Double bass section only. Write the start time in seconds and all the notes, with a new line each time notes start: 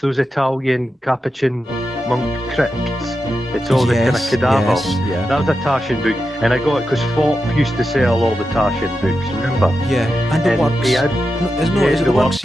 1.69 A#1
2.22 A#1
2.74 A#1
3.27 A#1
3.81 F#1
4.33 F#1
4.86 F#1
5.39 F#1
5.91 A#1
6.43 A#1
6.95 A#1
7.47 A#1
8.00 F#1
8.53 F#1
9.05 F#1
9.56 F#1
10.08 A#1
10.60 A#1
11.12 A#1
11.64 A#1
12.16 F#1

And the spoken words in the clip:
Those Italian Capuchin monk crypts. It's all the kind of cadavers. yes, yeah, That was a Taschen book, and I got it because Fopp used to sell all the Taschen books. Remember? yeah. And the And, works. I- no, is, no, yeah, is it the the works? works.